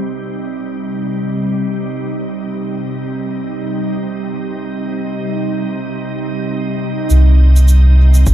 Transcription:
Already playing: C3 G3 D#4
7.10 C2 C3, shaker
7.28 G3
7.56 shaker
7.68 shaker
8.14 shaker
8.27 G1, kick, shaker

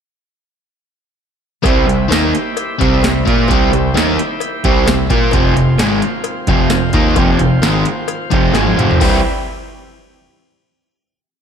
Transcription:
1.63 C2 C3 G3 C4 E4 G4 C5 E5, kick, closed hi-hat, cowbell
1.86 C2 C3 G3, closed hi-hat
2.08 D#2 D#3 A#3 D#4, snare, closed hi-hat, tambourine, cowbell
2.35 closed hi-hat
2.57 closed hi-hat, cowbell
2.79 C2 C3 G3 C4, kick, closed hi-hat
3.02 C2 C3 G3, snare, closed hi-hat, tambourine, cowbell
3.25 A#2 A#3 F4 A#4, kick, closed hi-hat
3.48 C2 C3 G3 C4, kick, closed hi-hat, cowbell
3.71 C2 C3 G3, closed hi-hat
3.94 D#2 D#3 A#3 D#4, snare, closed hi-hat, tambourine, cowbell
4.19 closed hi-hat
4.40 closed hi-hat, cowbell
4.64 C2 C3 G3 C4, kick, closed hi-hat
4.86 C2 C3 G3, snare, closed hi-hat, tambourine, cowbell
5.10 A#2 A#3 F4 A#4, kick, closed hi-hat
5.31 F1 F2 C3 F3 C4 F4 C5 F5, kick, closed hi-hat, cowbell
5.56 F1 F2 C3, closed hi-hat
5.78 G#1 G#2 D#3 G#3, snare, closed hi-hat, tambourine, cowbell
6.02 closed hi-hat
6.24 closed hi-hat, cowbell
6.47 F1 F2 C3 F3, kick, closed hi-hat
6.70 F1 F2 C3, snare, closed hi-hat, tambourine, cowbell
6.93 D#2 D#3 A#3 D#4, kick, closed hi-hat
7.16 F1 F2 C3 F3, kick, closed hi-hat, cowbell
7.39 F1 F2 C3, closed hi-hat
7.62 G#1 G#2 D#3 G#3, snare, closed hi-hat, tambourine, cowbell
7.85 closed hi-hat
8.08 closed hi-hat, cowbell
8.30 F1 F2 C3 F3, kick, closed hi-hat
8.53 G#1 G#2 D#3 G#3, snare, closed hi-hat, cowbell
8.67 high tom
8.76 F1 F2 C3 F3, closed hi-hat, mid tom
8.91 floor tom
9.00 C2 C3 E3 G3 C4 E4 G4 C5 E5, kick, crash, cowbell

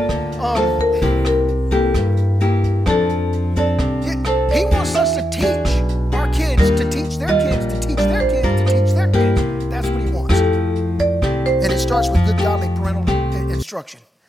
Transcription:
Already playing: A#3 F4 A4 D5
0.09 D2 D3, kick, cross-stick, closed hi-hat
0.32 closed hi-hat
0.55 A#3 F4 A4 C5, cross-stick, closed hi-hat
0.79 A#4, kick, closed hi-hat
1.02 C2 C3 A#3 E4 G4, kick, closed hi-hat
1.25 A#4, cross-stick, closed hi-hat
1.48 closed hi-hat
1.71 A#3 E4 G4 A4, kick, closed hi-hat
1.94 G2, kick, cross-stick, closed hi-hat
2.17 closed hi-hat
2.40 A#3 E4 G4, closed hi-hat
2.64 kick, closed hi-hat
2.86 F2 F3 C4 D4 A4, kick, cross-stick, closed hi-hat
3.09 closed hi-hat
3.33 closed hi-hat
3.56 C4 D4 A4 D5, kick, closed hi-hat
3.79 C2 C3, kick, cross-stick, closed hi-hat
4.01 closed hi-hat
4.25 C4 D4 A4 C5, cross-stick, closed hi-hat
4.48 D5, kick, closed hi-hat
4.71 E2 E3 D4 F#4 G#4, kick, closed hi-hat
4.95 E5, cross-stick, closed hi-hat
5.18 closed hi-hat
5.42 D4 F#4 G#4 D5, kick, closed hi-hat
5.65 B1 B2, kick, cross-stick, closed hi-hat
5.89 closed hi-hat
6.12 D4 F#4 G#4, closed hi-hat
6.35 kick, closed hi-hat
6.57 D#2 D#3 G3 D4 F4 A#4, kick, cross-stick, closed hi-hat
6.81 closed hi-hat
7.04 closed hi-hat
7.27 G3 F4 D#5, kick, closed hi-hat
7.51 A#1 A#2, kick, cross-stick, closed hi-hat
7.74 closed hi-hat
7.97 G3 D4 F4 D5, cross-stick, closed hi-hat
8.20 C5, kick, closed hi-hat
8.43 G2 G3 D4 F4 A#4, kick, closed hi-hat
8.66 C5, cross-stick, closed hi-hat
8.90 closed hi-hat
9.13 A#3 E4 G4 A#4, kick, closed hi-hat
9.36 C2 C3, kick, cross-stick, closed hi-hat
9.60 closed hi-hat
9.83 A#3 E4 G4, closed hi-hat
10.06 kick, closed hi-hat
10.29 F2 F3 A3 E4 G4 A4, kick, cross-stick, closed hi-hat
10.53 closed hi-hat
10.75 closed hi-hat
10.99 D5, kick, closed hi-hat
11.22 C2 C3 A3 E4 G4, kick, cross-stick, closed hi-hat
11.46 C5, closed hi-hat
11.69 A3 E4 G4, cross-stick, closed hi-hat
11.92 F5, kick, closed hi-hat
12.15 F2 F3, kick, closed hi-hat
12.38 A3 G4, cross-stick, closed hi-hat
12.61 closed hi-hat
12.84 kick, closed hi-hat
13.07 C2 C3 A3 G4, kick, cross-stick, closed hi-hat
13.31 closed hi-hat
13.54 closed hi-hat

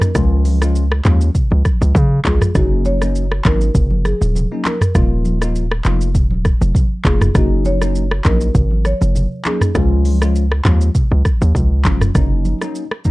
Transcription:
Already playing: A#4
0.01 cross-stick, mid tom, shaker
0.15 C#2 F3 G#3 C#4 F4, kick, cross-stick, low conga, shaker
0.45 open hi-hat, high conga, shaker
0.61 F3 G#3 C#4 F4, cross-stick, shaker
0.75 shaker
0.92 cross-stick
1.05 D#2 F3 G#3 C#4 F4, clap, mid tom, high conga, shaker
1.21 shaker
1.35 kick, low conga, shaker
1.51 C#2, high conga
1.65 kick, cross-stick, high conga, shaker
1.81 C#2, high conga, shaker
1.95 C#3, kick, high conga, low conga, shaker
2.25 C#2 F3 G#3 C#4 F4 G#4, kick, clap, high conga, shaker
2.41 cross-stick, mid tom, shaker
2.55 F#1 F#3 A#3 C#4 D#4 F#4, kick, cross-stick, low conga, shaker
2.85 C#5, high conga, shaker
3.01 F#3 A#3 C#4 D#4, cross-stick, shaker
3.15 shaker
3.32 cross-stick
3.45 G#1 F#3 A#3 C#4 D#4 A#4, kick, clap, high conga, shaker
3.61 shaker
3.75 F#1, kick, low conga, shaker
3.91 high conga
4.05 G#4, cross-stick, high conga, shaker
4.21 D#1, high conga, shaker
4.35 high conga, low conga, shaker
4.51 F#3 A#3 C#4 D#4
4.65 A#4, clap, high conga, shaker
4.81 cross-stick, mid tom, shaker
4.95 D#1 F3 A#3 D#4 F4, kick, cross-stick, low conga, shaker
5.25 high conga, shaker
5.41 F3 A#3 D#4 F4, cross-stick, shaker
5.55 shaker
5.71 cross-stick
5.85 F1 F3 A#3 D#4 F4, clap, high conga, shaker
6.01 shaker
6.15 D#1, kick, low conga, shaker
6.31 high conga
6.45 kick, cross-stick, high conga, shaker
6.61 F1, high conga, shaker
6.75 kick, high conga, low conga, shaker
7.05 F1 F3 A#3 D#4 F4 G#4, kick, clap, high conga, shaker
7.21 cross-stick, mid tom, shaker
7.34 F#1 F#3 A#3 C#4 D#4 F#4, kick, cross-stick, low conga, shaker
7.65 C#5, high conga, shaker
7.81 F#3 A#3 C#4 D#4, cross-stick, shaker
7.95 shaker
8.11 cross-stick
8.24 A#1 F#3 A#3 C#4 D#4 A#4, kick, clap, high conga, shaker
8.41 shaker
8.55 G#1, kick, low conga, shaker
8.71 high conga
8.85 C#5, cross-stick, high conga, shaker
9.01 F#1, high conga, shaker
9.15 high conga, low conga, shaker
9.45 F#3 A#3 C#4 D#4 G#4, clap, high conga, shaker
9.61 cross-stick, mid tom, shaker
9.75 C#2 F3 G#3 C#4 F4, kick, cross-stick, low conga, shaker
10.05 open hi-hat, high conga, shaker
10.21 F3 G#3 C#4 F4, cross-stick, shaker
10.35 shaker
10.52 cross-stick
10.65 D#2 F3 G#3 C#4 F4, clap, mid tom, high conga, shaker
10.81 shaker
10.95 kick, low conga, shaker
11.11 C#2, high conga
11.25 kick, cross-stick, high conga, shaker
11.41 D#2, high conga, shaker
11.55 C#2, kick, high conga, low conga, shaker
11.85 F1 F3 G#3 C#4 F4, kick, clap, high conga, shaker
12.01 cross-stick, mid tom, shaker
12.15 F#1 F#3 A#3 C#4 D#4, kick, cross-stick, low conga, shaker
12.45 high conga, shaker
12.61 F#3 A#3 C#4 D#4, cross-stick, shaker
12.75 shaker
12.91 cross-stick
13.04 F#3 A#3 C#4 D#4, kick, high conga, shaker

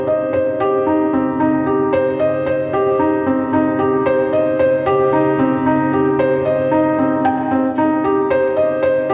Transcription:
Already playing: D#4 G4 C5
0.07 D#5
0.33 C5
0.60 G4
0.87 D#4
1.13 C4
1.40 D#4
1.66 G4
1.93 C5
2.19 D#5
2.46 C5
2.73 G4
2.99 D#4
3.26 C4
3.53 D#4
3.79 G4
4.06 C5
4.33 D#5
4.59 C5
4.86 G4
5.13 D#4
5.39 C4
5.66 D#4
5.93 G4
6.19 C5
6.45 D#5
6.71 D#4
6.99 C4
7.25 G5
7.51 C4
7.78 D#4
8.04 G4
8.30 C5
8.56 D#5
8.83 C5
9.10 G4

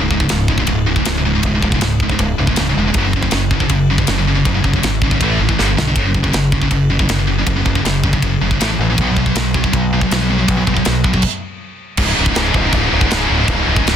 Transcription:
Already playing: C#1
0.02 C#2 G#2
0.11 C#2 G#2, kick
0.20 C#2 G#2, kick
0.29 C#1 C#2 G#2, snare, ride bell
0.48 C#2 G#2, kick
0.58 C#2 G#2, kick
0.67 C#1 C#2 G#2, kick, ride bell
0.86 C#2 G#2
0.96 C#2 G#2, kick
1.05 C#1 C#2 G#2, snare, ride bell
1.18 C#2 G#2
1.25 C#2 G#2
1.35 C#2 G#2
1.43 C#1 C#2 G#2, kick, ride bell
1.55 C#2 G#2
1.62 C#1 C#2 G#2, kick
1.72 C#2 G#2, kick
1.81 C#1 C#2 G#2, snare, ride bell
2.00 C#2 G#2, kick
2.10 C#2 G#2, kick
2.19 C#1 C#2 G#2, kick, ride bell
2.38 C#1 C#2 G#2
2.47 C#2 G#2, kick
2.56 C#1 C#2 G#2, snare, ride bell
2.69 C#2 G#2
2.76 E1 C#2 G#2
2.87 C#2 G#2
2.94 F#1 F#2 C#3 F#3, kick, ride bell
3.06 F#2 C#3
3.13 F#2 C#3, kick
3.22 F#2 C#3, kick
3.31 F#1 F#2 C#3, snare, ride bell
3.51 F#2 C#3, kick
3.60 F#2 C#3, kick
3.69 F#1 F#2 C#3, kick, ride bell
3.90 F#2 C#3
3.98 F#2 C#3, kick
4.07 F#1 F#2 C#3, snare, ride bell
4.18 F#2 C#3
4.28 F#2 C#3
4.35 F#2 C#3
4.45 F#1 F#2 C#3, kick, ride bell
4.55 F#2 C#3
4.64 F#1 F#2 C#3, kick
4.73 F#2 C#3, kick
4.83 G#1 F#2 C#3, snare, ride bell
5.02 F#2 C#3, kick
5.11 F#2 C#3, kick
5.21 A1 A2 E3 A3, kick, ride bell
5.39 G#1 A2 E3
5.49 A2 E3, kick
5.59 G1 G2 D3 G3, snare
5.68 G2 D3
5.77 B1 G2 D3, snare
5.88 G2 D3
5.96 F#1 F#2 C#3 F#3, kick, ride bell
6.05 F#2 C#3
6.14 F#2 C#3, kick
6.23 F#2 C#3, kick
6.32 F#1 F#2 C#3, snare, ride bell
6.52 F#2 C#3, kick
6.62 F#2 C#3, kick
6.71 F#1 F#2 C#3, kick, ride bell
6.90 F#2 C#3
6.99 F#2 C#3, kick
7.09 F#1 F#2 C#3, snare, ride bell
7.19 F#2 C#3
7.27 F#2 C#3
7.39 F#2 C#3
7.47 F#1 F#2 C#3, kick, ride bell
7.56 F#2 C#3
7.65 F#1 F#2 C#3, kick
7.75 F#2 C#3, kick
7.84 F#1 F#2 C#3, snare, ride bell
8.04 F#2 C#3, kick
8.13 F#2 C#3, kick
8.22 F#1 F#2 C#3, kick, ride bell
8.41 F#1 F#2 C#3
8.51 F#2 C#3, kick
8.59 A1 A2 E3 A3, snare, ride bell
8.70 A2 E3
8.79 A1 A2 E3
8.90 A2 E3
8.98 B1 B2 F#3 B3, kick, ride bell
9.09 B2 F#3
9.17 B2 F#3, kick
9.26 B2 F#3, kick
9.35 B1 B2 F#3, snare, ride bell
9.54 B2 F#3, kick
9.64 B2 F#3, kick
9.73 B1 B2 F#3, kick, ride bell
9.93 B2 F#3
10.01 B2 F#3, kick
10.11 B1 B2 F#3, snare, ride bell
10.21 B2 F#3
10.30 B2 F#3
10.38 B2 F#3
10.48 B1 B2 F#3, kick, ride bell
10.57 B2 F#3
10.67 B1 B2 F#3, kick
10.74 B2 F#3, kick
10.85 B1 B2 F#3, snare, ride bell
11.04 B2 F#3, kick
11.13 B2 F#3, kick
11.22 kick, crash
11.97 C#1 C#2 G#2, kick, crash, china
12.06 C#2 G#2
12.14 C#2 G#2
12.18 C#1 C#2 G#2
12.26 C#2, kick
12.30 G#2
12.35 C#1 C#2 G#2, snare, china
12.44 C#2 G#2
12.52 C#1 C#2 G#2, kick
12.60 C#2 G#2
12.68 C#2 G#2
12.73 C#1 G#2, kick, china
12.77 C#2
12.84 C#2 G#2
12.91 C#1 C#2 G#2
13.00 C#2 G#2, kick
13.07 C#2 G#2, china
13.11 C#1 C#2, snare
13.16 G#2
13.22 C#2 G#2
13.29 C#1 C#2 G#2
13.38 C#2 G#2
13.47 C#1 C#2 G#2, kick, china
13.55 C#2 G#2
13.63 C#1 C#2 G#2
13.71 C#2 G#2
13.76 C#2 G#2, kick
13.85 C#1 C#2 G#2, snare, china

